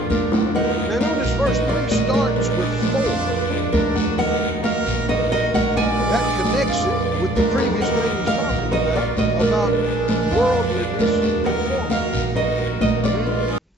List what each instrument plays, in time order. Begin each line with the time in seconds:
Already playing: cuban tres D5
0.09 upright bass D#2, steel-string acoustic guitar D3 A#3 D4 F4, trumpet D4, nylon-string guitar A#4, high conga, short guiro
0.31 steel-string acoustic guitar D4 F4, cuban tres F#4, low bongo, high conga, short guiro
0.54 steel-string acoustic guitar D#3 A#3 D#4 F#4, cuban tres D#4, trumpet A#4, nylon-string guitar F#5, cowbell, high conga, long guiro
0.78 high conga
1.00 steel-string acoustic guitar D#3 A#3 D#4 F#4, cuban tres F#4, trumpet A#4, nylon-string guitar F5, cowbell, high conga, short guiro
1.23 upright bass A#1, high conga, short guiro
1.45 cuban tres D#4, trumpet F#4, nylon-string guitar D#5, muted steel-string acoustic guitar stroke, cowbell, high conga, low conga, long guiro
1.67 steel-string acoustic guitar A#3 D#4 F#4, trumpet F4, cuban tres A#4, nylon-string guitar D5, high conga, low conga
1.90 upright bass A#1, steel-string acoustic guitar D#3 A#3 D#4 F#4, trumpet F#4, nylon-string guitar D#5, cowbell, high conga, short guiro
2.13 steel-string acoustic guitar A#3 D#4 F#4, trumpet D4, nylon-string guitar A#4, cuban tres D5, cowbell, high conga, short guiro
2.36 steel-string acoustic guitar F3 G#3 D4 F4, cowbell, high conga, long guiro
2.59 cuban tres G#4, high conga
2.81 steel-string acoustic guitar F3 G#3 D4 F4, cowbell, high conga, short guiro
3.04 upright bass F2, cuban tres F4, cowbell, short guiro
3.27 muted steel-string acoustic guitar stroke, cowbell, high conga, long guiro
3.49 steel-string acoustic guitar G#3 D4 F4, cuban tres D4, high conga
3.71 upright bass D#2, steel-string acoustic guitar F3 G#3 D4 F4, trumpet D4, nylon-string guitar A#4, cowbell, high conga, short guiro
3.94 steel-string acoustic guitar G#3 D4 F4, cuban tres F#4, high conga, short guiro
4.17 steel-string acoustic guitar D#3 A#3 D#4 F#4, cuban tres D#4, trumpet A#4, nylon-string guitar F#5, cowbell, high conga, long guiro
4.41 high conga
4.63 steel-string acoustic guitar D#3 A#3 D#4 F#4, cuban tres F#4, trumpet A#4, nylon-string guitar F5, cowbell, high conga, short guiro
4.86 upright bass A#1, high conga, short guiro
5.08 cuban tres D#4, trumpet F#4, nylon-string guitar D#5, muted steel-string acoustic guitar stroke, cowbell, high conga, low conga, long guiro
5.31 steel-string acoustic guitar A#3 D#4 F#4, trumpet F#4, cuban tres A#4, nylon-string guitar D#5, high conga
5.54 upright bass A#1, steel-string acoustic guitar D#3 A#3 D#4 F#4, trumpet A#4, nylon-string guitar F#5, cowbell, high conga, short guiro
5.76 steel-string acoustic guitar A#3 D#4 F#4, trumpet D5, cuban tres D5, nylon-string guitar G#5, cowbell, high conga, short guiro
5.99 steel-string acoustic guitar F3 G#3 D4 F4, cowbell, high conga, long guiro
6.23 cuban tres G#4, high conga
6.45 steel-string acoustic guitar F3 G#3 D4 F4, cowbell, high conga, short guiro
6.67 upright bass F2, cuban tres F4, cowbell, short guiro
6.90 muted steel-string acoustic guitar stroke, cowbell, high conga, long guiro
7.13 steel-string acoustic guitar G#3 D4 F4, cuban tres D4, high conga
7.35 upright bass D#2, steel-string acoustic guitar F3 G#3 D4 F4, trumpet D4, nylon-string guitar A#4, cowbell, high conga, short guiro
7.58 steel-string acoustic guitar G#3 D4 F4, cuban tres F#4, high bongo, short guiro
7.66 low conga
7.80 steel-string acoustic guitar D#3 A#3 D#4 F#4, cuban tres D#4, trumpet A#4, nylon-string guitar F#5, cowbell, high conga, long guiro
8.04 high conga
8.26 steel-string acoustic guitar D#3 A#3 D#4 F#4, cuban tres F#4, trumpet A#4, nylon-string guitar F5, cowbell, high conga, short guiro
8.49 upright bass A#1, high conga, short guiro
8.71 cuban tres D#4, trumpet F#4, nylon-string guitar D#5, muted steel-string acoustic guitar stroke, cowbell, high conga, low conga, long guiro
8.94 steel-string acoustic guitar A#3 D#4 F#4, trumpet F4, cuban tres A#4, nylon-string guitar D5, high conga, low conga
9.17 upright bass A#1, steel-string acoustic guitar D#3 A#3 D#4 F#4, trumpet F#4, nylon-string guitar D#5, cowbell, high conga, short guiro
9.39 steel-string acoustic guitar A#3 D#4 F#4, trumpet D4, nylon-string guitar A#4, cuban tres D5, cowbell, high conga, short guiro
9.62 steel-string acoustic guitar F3 G#3 D4 F4, cowbell, high conga, long guiro
9.86 cuban tres G#4, high conga
10.08 steel-string acoustic guitar F3 G#3 D4 F4, cowbell, high conga, short guiro
10.31 upright bass F2, cuban tres F4, cowbell, short guiro
10.53 muted steel-string acoustic guitar stroke, cowbell, high conga, long guiro
10.76 steel-string acoustic guitar G#3 D4 F4, cuban tres D4, high conga
10.99 upright bass D#2, steel-string acoustic guitar F3 G#3 D4 F4, trumpet D4, nylon-string guitar A#4, cowbell, high conga, short guiro
11.21 steel-string acoustic guitar G#3 D4 F4, cuban tres F#4, high conga, short guiro
11.44 steel-string acoustic guitar D#3 A#3 D#4 F#4, cuban tres D#4, trumpet A#4, nylon-string guitar F#5, cowbell, high conga, long guiro
11.67 high conga
11.90 steel-string acoustic guitar D#3 A#3 D#4 F#4, cuban tres F#4, trumpet A#4, nylon-string guitar F5, cowbell, high conga, short guiro
12.13 upright bass A#1, high conga, short guiro
12.35 cuban tres D#4, trumpet F#4, nylon-string guitar D#5, muted steel-string acoustic guitar stroke, cowbell, high conga, low conga, long guiro
12.58 steel-string acoustic guitar A#3 D#4 F#4, cuban tres A#4, high conga
12.80 upright bass A#1, steel-string acoustic guitar D#3 A#3 D#4 F#4, trumpet F#4, nylon-string guitar D#5, cowbell, high conga, short guiro
13.02 steel-string acoustic guitar A#3 D#4 F#4, trumpet F4, cuban tres D5, nylon-string guitar D5, cowbell, high conga, short guiro
13.26 steel-string acoustic guitar F3 G#3 D4 F4, cowbell, long guiro
13.49 cuban tres G#4, high conga